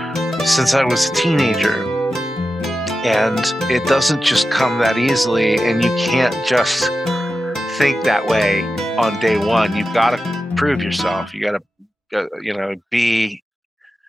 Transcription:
Already playing: nylon-string guitar B2 B3 E4 A4, mandolin B3, bouzouki E4
0.13 nylon-string guitar E3, mandolin A4, bouzouki C5
0.31 mandolin C5, bouzouki E5
0.37 nylon-string guitar B3 E4 A4, mandolin G4, bouzouki D5
0.62 nylon-string guitar C3
0.86 nylon-string guitar C4 E4 G4, bouzouki C5
0.90 mandolin A4
1.12 nylon-string guitar C4 E4 G4, mandolin G#4
1.16 bouzouki B4
1.36 nylon-string guitar G2, mandolin E4, bouzouki A4
1.54 mandolin A4, bouzouki C5
1.60 nylon-string guitar C4 E4 G4, bouzouki B4
1.64 mandolin G4
1.86 nylon-string guitar C3
2.10 nylon-string guitar C4 E4 G4, mandolin A4
2.15 bouzouki C5
2.36 nylon-string guitar F2
2.60 nylon-string guitar A3 C4 F4, mandolin E4
2.64 bouzouki G#4
2.85 nylon-string guitar A3 C4 F4, mandolin F4
2.90 bouzouki A4
3.10 nylon-string guitar C3, mandolin F4, bouzouki B4
3.33 nylon-string guitar A3 C4 F4, mandolin F4
3.37 bouzouki A4
3.59 nylon-string guitar F2, mandolin A4, bouzouki C5
3.84 nylon-string guitar A3 C4 F4, mandolin A4, bouzouki D5
4.08 nylon-string guitar D3
4.25 mandolin B4, bouzouki D5
4.33 nylon-string guitar A3 D4 F4, mandolin A4, bouzouki C5
4.57 nylon-string guitar A3 D4 F4, mandolin G#4, bouzouki B4
4.83 nylon-string guitar A2, mandolin F4, bouzouki A4
5.07 nylon-string guitar A3 D4 F4, mandolin F4, bouzouki B4
5.32 nylon-string guitar D3
5.56 nylon-string guitar A3 D4 F4, mandolin A4, bouzouki C5
5.81 nylon-string guitar F3, mandolin A4, bouzouki C5
6.06 nylon-string guitar C4 F4 A4, mandolin G#4, bouzouki B4
6.30 nylon-string guitar C4 F4 A4, mandolin A4, bouzouki C5
6.57 nylon-string guitar C3, mandolin A4, bouzouki D5
6.80 nylon-string guitar C4 F4 A4, mandolin A4, bouzouki C5
7.05 nylon-string guitar F3, mandolin F4, bouzouki B4
7.29 nylon-string guitar C4 F4 A4
7.55 nylon-string guitar A2, mandolin A4, bouzouki C5
7.79 nylon-string guitar A3 C4 E4, mandolin G#4, bouzouki B4
8.03 nylon-string guitar A3 C4 E4, mandolin A4, bouzouki C5
8.28 nylon-string guitar E2, mandolin A4, bouzouki D5
8.40 mandolin A4, bouzouki C5
8.52 nylon-string guitar A3 C4 E4
8.77 nylon-string guitar A2, mandolin E4, bouzouki B4
9.01 nylon-string guitar A3 C4 E4, mandolin F4, bouzouki A4
9.26 nylon-string guitar F2, mandolin C4, bouzouki E4
9.35 mandolin C4, bouzouki E4
9.42 mandolin C4, bouzouki E4
9.49 nylon-string guitar F3 A3 C4, mandolin C4, bouzouki E4
9.57 mandolin C4, bouzouki E4
9.65 mandolin C4, bouzouki E4
9.72 nylon-string guitar F3 A3, mandolin C4, bouzouki E4
9.76 nylon-string guitar C4, bouzouki E4
9.83 mandolin C4, bouzouki E4
9.90 mandolin C4, bouzouki E4
9.96 nylon-string guitar C3, mandolin C4
10.02 mandolin C4, bouzouki E4
10.10 mandolin C4, bouzouki E4
10.17 mandolin C4, bouzouki E4
10.25 nylon-string guitar F3 A3 C4, mandolin C4, bouzouki E4
10.33 mandolin C4, bouzouki E4
10.50 nylon-string guitar F2
10.74 nylon-string guitar F3 A3 C4
10.98 nylon-string guitar E2 B2 E3 G#3 B3, mandolin B3, bouzouki E4

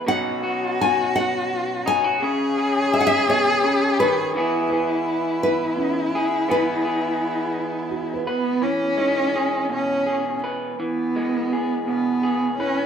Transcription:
Already playing: harmonium B4
0.04 clean electric guitar B2 D#4, harmonium F#3 C#4 D#4, cello F#4, nylon-string guitar F#5
0.08 clean electric guitar F#4
0.43 clean electric guitar F#4
0.81 nylon-string guitar G#5
1.16 nylon-string guitar F#5
1.86 clean electric guitar D#4, nylon-string guitar G#5
2.04 clean electric guitar F#4
2.21 clean electric guitar C#3 G#4, harmonium G#3 C#4 C#5 E5, cello G#4
2.58 clean electric guitar G#4
2.94 nylon-string guitar E5
3.00 nylon-string guitar F#5
3.07 nylon-string guitar E5
3.27 clean electric guitar B2, felt piano F#4, nylon-string guitar C#5
3.64 clean electric guitar C#3
4.00 clean electric guitar D#3, nylon-string guitar B4
4.34 clean electric guitar E3 B3, harmonium B3 B4, cello E4
4.38 clean electric guitar G#4
4.69 clean electric guitar G#4, felt piano B4
5.43 nylon-string guitar B4
5.77 felt piano C#4
6.15 clean electric guitar G#4
6.49 clean electric guitar E3 B3 G#4, nylon-string guitar B4
6.85 clean electric guitar G#4
7.90 felt piano F#4
8.14 felt piano B4
8.27 cello B3, clean electric guitar B4
8.62 clean electric guitar E3, cello C#4
8.97 clean electric guitar G#3, felt piano D#4
9.36 clean electric guitar G#4
9.70 clean electric guitar B2, cello C#4
10.06 clean electric guitar G#4
10.44 clean electric guitar B4
10.78 clean electric guitar E3, cello B3
11.16 clean electric guitar G#3
11.53 clean electric guitar G#4
11.86 clean electric guitar B2, cello B3
12.23 clean electric guitar G#4
12.58 cello C#4, felt piano E4, clean electric guitar B4

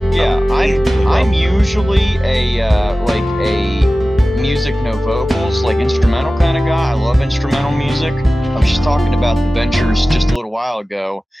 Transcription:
Already playing: upright bass F1, nylon-string guitar F2 A3 A4, french horn section G4
0.12 nylon-string guitar A4, closed hi-hat
0.31 nylon-string guitar A3
0.48 nylon-string guitar C4, closed hi-hat
0.68 nylon-string guitar A3
0.85 upright bass C2, nylon-string guitar F2 A4, snare, closed hi-hat
1.05 nylon-string guitar A3
1.22 nylon-string guitar A4, closed hi-hat
1.41 nylon-string guitar A3
1.59 nylon-string guitar C4, kick, closed hi-hat
1.78 nylon-string guitar A3
1.96 upright bass F1, nylon-string guitar F2 A4, kick, closed hi-hat
2.16 nylon-string guitar A3
2.34 nylon-string guitar A4, closed hi-hat
2.53 nylon-string guitar A3
2.70 nylon-string guitar C4, french horn section F4, kick, closed hi-hat
2.90 nylon-string guitar A3
3.06 upright bass C2, nylon-string guitar F2 A4, snare, closed hi-hat
3.27 nylon-string guitar A3
3.44 nylon-string guitar A4, snare, closed hi-hat
3.64 nylon-string guitar A3
3.81 nylon-string guitar C4, french horn section G4, kick, closed hi-hat
4.00 nylon-string guitar A3
4.18 upright bass G1, nylon-string guitar G2 A4, french horn section A4, kick, closed hi-hat
4.37 nylon-string guitar A#3
4.55 nylon-string guitar A4, closed hi-hat
4.74 nylon-string guitar A#3
4.92 nylon-string guitar D4, french horn section A4, closed hi-hat
5.11 nylon-string guitar A#3
5.29 upright bass D2, nylon-string guitar G2 A4, french horn section G4, snare, closed hi-hat
5.48 nylon-string guitar A#3
5.66 nylon-string guitar A4, closed hi-hat
5.85 nylon-string guitar A#3
6.03 nylon-string guitar D4, french horn section F4, kick, closed hi-hat
6.21 nylon-string guitar A#3
6.40 upright bass C2, nylon-string guitar C3 G4, french horn section E4, kick, closed hi-hat
6.59 nylon-string guitar C4
6.78 nylon-string guitar G4, closed hi-hat
6.96 nylon-string guitar C4
7.14 french horn section D4, nylon-string guitar E4, kick, closed hi-hat
7.33 nylon-string guitar C4
7.51 upright bass G1, nylon-string guitar C3 G4, snare, closed hi-hat
7.71 nylon-string guitar C4
7.88 nylon-string guitar G4, snare, closed hi-hat
8.07 nylon-string guitar C4
8.24 french horn section C4, nylon-string guitar E4, kick, closed hi-hat
8.44 nylon-string guitar C4
8.61 upright bass F1, nylon-string guitar F2 F4, french horn section D4, kick, closed hi-hat
8.81 nylon-string guitar A#3
8.99 nylon-string guitar F4, closed hi-hat
9.18 nylon-string guitar A#3
9.36 nylon-string guitar D4, closed hi-hat
9.54 nylon-string guitar A#3
9.73 upright bass F1, nylon-string guitar F2 F4, french horn section D#4, snare
9.91 nylon-string guitar A3
10.10 nylon-string guitar F4, high tom
10.28 nylon-string guitar A3, mid tom

